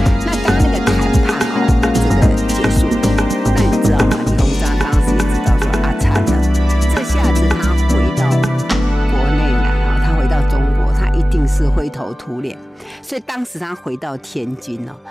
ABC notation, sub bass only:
X:1
M:4/4
L:1/8
Q:"Swing 16ths" 1/4=111
K:G
V:1 name="Sub bass" clef=bass
z8 | z8 | G,,,2 G,,,2 G,,,2 G,, C,,- | C,,2 C,,2 C,,2 C,2 |
G,,,8- | G,,,8 |]